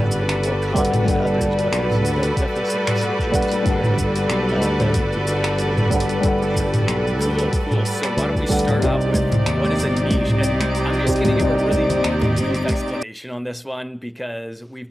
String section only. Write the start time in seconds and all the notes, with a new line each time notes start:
Already playing: G3 F#4 A4 B4 D5
8.82 C3 C4 D#4 G4